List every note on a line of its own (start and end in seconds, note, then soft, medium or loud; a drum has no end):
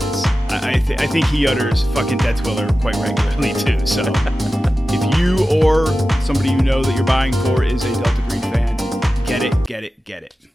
0.00 0.08 G2 medium
0.00 0.59 A#3 medium
0.00 0.59 C4 medium
0.00 0.59 F4 medium
0.00 0.60 A4 loud
0.00 open hi-hat loud
0.00 shaker medium
0.13 0.20 G2 medium
0.13 closed hi-hat medium
0.13 shaker soft
0.25 0.33 G1 medium
0.25 kick loud
0.25 clap loud
0.25 shaker soft
0.49 0.57 G2 loud
0.49 open hi-hat loud
0.49 shaker medium
0.62 0.69 G2 medium
0.62 0.82 A#3 medium
0.62 0.82 C4 medium
0.62 0.82 F4 medium
0.62 0.82 A4 medium
0.62 closed hi-hat medium
0.62 shaker soft
0.74 0.86 G1 loud
0.74 kick loud
0.74 shaker soft
0.86 0.96 G2 soft
0.86 0.96 A#3 medium
0.86 0.96 C4 medium
0.86 0.96 F4 medium
0.86 0.96 A4 medium
0.86 closed hi-hat soft
0.98 1.06 G2 medium
0.98 1.44 A#3 medium
0.98 1.44 C4 medium
0.98 1.44 F4 medium
0.98 1.44 A#4 loud
0.98 open hi-hat loud
0.98 shaker medium
1.10 1.18 G2 medium
1.10 closed hi-hat medium
1.10 shaker soft
1.22 1.30 G1 medium
1.22 kick loud
1.22 clap loud
1.22 shaker soft
1.35 closed hi-hat medium
1.47 1.55 G#2 medium
1.47 1.56 A#3 loud
1.47 1.57 C4 medium
1.47 1.57 D#4 medium
1.47 1.57 G#4 loud
1.47 open hi-hat loud
1.47 shaker medium
1.60 1.67 G#2 medium
1.60 1.68 A#3 medium
1.60 1.69 C4 medium
1.60 1.69 D#4 medium
1.60 1.69 G#4 medium
1.60 closed hi-hat medium
1.60 shaker soft
1.71 1.79 G#1 loud
1.71 1.93 A#3 medium
1.71 1.93 C4 medium
1.71 1.93 D#4 medium
1.71 1.93 G4 loud
1.71 kick loud
1.71 shaker soft
1.84 closed hi-hat soft
1.95 2.04 G#2 medium
1.95 2.54 A#3 medium
1.95 2.54 C4 medium
1.95 2.54 D#4 medium
1.95 2.55 G4 loud
1.95 open hi-hat loud
1.95 shaker medium
2.08 2.16 G#2 medium
2.08 closed hi-hat medium
2.08 shaker soft
2.20 2.28 G#1 loud
2.20 kick loud
2.20 clap loud
2.20 shaker soft
2.44 2.52 G#2 loud
2.44 open hi-hat loud
2.44 shaker medium
2.57 2.64 G#2 medium
2.57 2.77 A#3 medium
2.57 2.77 C4 medium
2.57 2.77 D#4 medium
2.57 2.77 G4 medium
2.57 closed hi-hat medium
2.57 shaker soft
2.69 2.81 G#1 loud
2.69 kick loud
2.69 shaker soft
2.81 2.91 G#2 soft
2.81 2.91 A#3 medium
2.81 2.91 C4 medium
2.81 2.91 D#4 medium
2.81 2.91 G4 medium
2.81 closed hi-hat soft
2.93 3.01 G#2 loud
2.93 3.39 A#3 loud
2.93 3.39 C4 medium
2.93 3.39 D#4 medium
2.93 3.39 G#4 loud
2.93 open hi-hat loud
2.93 shaker medium
3.06 3.13 G#2 medium
3.06 closed hi-hat medium
3.06 shaker soft
3.18 3.25 G#1 medium
3.18 kick loud
3.18 clap loud
3.18 shaker soft
3.31 closed hi-hat medium
3.41 3.50 G#2 medium
3.41 3.51 A#3 medium
3.41 3.52 C4 medium
3.41 3.52 D#4 medium
3.41 3.52 G#4 loud
3.41 open hi-hat loud
3.41 shaker medium
3.54 3.62 G#2 medium
3.54 3.63 A#3 medium
3.54 3.64 C4 medium
3.54 3.64 D#4 medium
3.54 3.64 G#4 medium
3.54 closed hi-hat medium
3.54 shaker soft
3.66 3.74 G#1 loud
3.66 3.88 A#3 loud
3.66 3.88 C4 medium
3.66 3.88 D#4 medium
3.66 3.88 G4 loud
3.66 kick loud
3.66 shaker soft
3.79 3.88 G#2 soft
3.79 closed hi-hat soft
3.90 3.99 G#2 medium
3.90 4.49 A#3 medium
3.90 4.49 C4 medium
3.90 4.49 D#4 medium
3.90 4.50 G4 medium
3.90 open hi-hat loud
3.90 shaker medium
4.03 4.11 G#2 medium
4.03 closed hi-hat medium
4.03 shaker soft
4.15 4.23 G#1 loud
4.15 kick loud
4.15 clap loud
4.15 shaker soft
4.40 4.47 G#2 medium
4.40 open hi-hat loud
4.40 shaker medium
4.52 4.59 G#2 medium
4.52 4.72 A#3 medium
4.52 4.72 C4 medium
4.52 4.72 D#4 medium
4.52 4.73 G4 medium
4.52 closed hi-hat medium
4.52 shaker soft
4.64 4.77 G#1 loud
4.64 kick loud
4.64 shaker soft
4.76 4.86 G#2 soft
4.76 4.86 A#3 medium
4.76 4.86 C4 medium
4.76 4.86 D#4 medium
4.76 4.86 G4 medium
4.76 closed hi-hat soft
4.88 4.96 G#2 loud
4.88 4.99 A#3 medium
4.88 4.99 C4 medium
4.88 4.99 D#4 medium
4.88 4.99 G4 loud
4.88 open hi-hat loud
4.88 shaker medium
5.01 5.08 G#2 medium
5.01 5.13 A#3 medium
5.01 5.13 C4 medium
5.01 5.13 D#4 medium
5.01 5.13 G#4 loud
5.01 closed hi-hat medium
5.01 shaker soft
5.13 5.21 G#1 medium
5.13 kick loud
5.13 clap loud
5.13 shaker soft
5.25 5.37 A#3 medium
5.25 5.38 C4 medium
5.25 5.38 D#4 medium
5.25 5.38 G#4 medium
5.25 closed hi-hat medium
5.37 5.45 G#2 medium
5.37 open hi-hat loud
5.37 shaker medium
5.50 5.57 G#2 medium
5.50 closed hi-hat medium
5.50 shaker soft
5.61 5.69 G1 loud
5.61 5.83 A#3 loud
5.61 5.83 C4 medium
5.61 5.83 F4 medium
5.61 5.83 A4 loud
5.61 kick loud
5.61 shaker soft
5.74 closed hi-hat soft
5.85 5.94 G2 medium
5.85 6.44 A#3 medium
5.85 6.44 C4 medium
5.85 6.45 F4 medium
5.85 6.45 A4 loud
5.85 open hi-hat loud
5.85 shaker medium
5.99 6.06 G2 medium
5.99 closed hi-hat medium
5.99 shaker soft
6.10 6.18 G1 medium
6.10 kick loud
6.10 clap loud
6.10 shaker soft
6.35 6.43 G2 loud
6.35 open hi-hat loud
6.35 shaker medium
6.47 6.55 G2 medium
6.47 6.67 A#3 medium
6.47 6.67 C4 medium
6.47 6.67 F4 medium
6.47 6.68 A4 medium
6.47 closed hi-hat medium
6.47 shaker soft
6.59 6.72 G1 loud
6.59 kick loud
6.59 shaker soft
6.72 6.81 G2 soft
6.72 6.81 A#3 medium
6.72 6.81 C4 medium
6.72 6.81 F4 medium
6.72 6.82 A4 medium
6.72 closed hi-hat soft
6.83 6.91 G2 loud
6.83 7.29 A#3 medium
6.83 7.30 C4 medium
6.83 7.30 F4 medium
6.83 7.30 A#4 loud
6.83 open hi-hat loud
6.83 shaker medium
6.96 7.04 G2 loud
6.96 closed hi-hat medium
6.96 shaker soft
7.08 7.16 G1 medium
7.08 kick loud
7.08 clap loud
7.08 shaker soft
7.21 closed hi-hat medium
7.32 7.40 G2 medium
7.32 7.42 A#3 medium
7.32 7.42 C4 medium
7.32 7.42 F4 medium
7.32 7.42 A#4 loud
7.32 open hi-hat loud
7.32 shaker medium
7.45 7.52 G2 medium
7.45 7.54 A#3 medium
7.45 7.54 C4 medium
7.45 7.54 F4 medium
7.45 7.54 A#4 medium
7.45 closed hi-hat medium
7.45 shaker soft
7.56 7.65 G1 loud
7.56 7.78 A#3 medium
7.56 7.78 C4 medium
7.56 7.78 F4 medium
7.56 7.79 A4 loud
7.56 kick loud
7.56 shaker soft
7.70 7.79 G2 soft
7.70 closed hi-hat medium
7.80 7.89 G2 medium
7.80 8.39 A#3 medium
7.80 8.39 C4 medium
7.80 8.40 F4 medium
7.80 8.40 A4 medium
7.80 open hi-hat loud
7.80 shaker medium
7.94 8.01 G2 medium
7.94 closed hi-hat medium
7.94 shaker soft
8.05 8.13 G1 medium
8.05 kick loud
8.05 clap loud
8.05 shaker soft
8.30 8.38 G2 medium
8.30 open hi-hat loud
8.30 shaker medium
8.42 8.50 G2 medium
8.42 8.62 A#3 medium
8.42 8.62 C4 medium
8.42 8.63 F4 medium
8.42 8.63 A4 medium
8.42 closed hi-hat medium
8.42 shaker soft
8.54 8.67 G1 loud
8.54 kick loud
8.54 shaker soft
8.67 8.76 G2 soft
8.67 8.76 A#3 medium
8.67 8.76 C4 medium
8.67 8.76 F4 medium
8.67 8.77 A4 medium
8.67 closed hi-hat soft
8.78 8.87 G2 loud
8.78 9.24 A#3 medium
8.78 9.25 C4 medium
8.78 9.25 F4 medium
8.78 9.25 A#4 loud
8.78 open hi-hat loud
8.78 shaker medium
8.92 8.99 G2 medium
8.92 closed hi-hat medium
8.92 shaker soft
9.03 9.11 G1 medium
9.03 kick loud
9.03 clap loud
9.03 shaker soft
9.16 closed hi-hat medium
9.27 9.35 G#2 medium
9.27 9.37 A#3 loud
9.27 9.37 C4 medium
9.27 9.37 D#4 medium
9.27 9.37 G#4 loud
9.27 open hi-hat loud
9.27 shaker medium
9.40 9.47 G#2 medium
9.40 9.49 A#3 medium
9.40 9.49 C4 medium
9.40 9.49 D#4 medium
9.40 9.49 G#4 medium
9.40 closed hi-hat medium
9.40 shaker soft
9.51 9.60 G#1 loud
9.51 9.66 A#3 medium
9.51 9.66 C4 medium
9.51 9.66 D#4 medium
9.51 9.66 G4 loud
9.51 kick loud
9.51 shaker soft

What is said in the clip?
It's I I, th- I think he utters fucking dead twiller quite regularly too. So if you or somebody you know that you're buying for is a Delta Green fan, get it, get it, get it.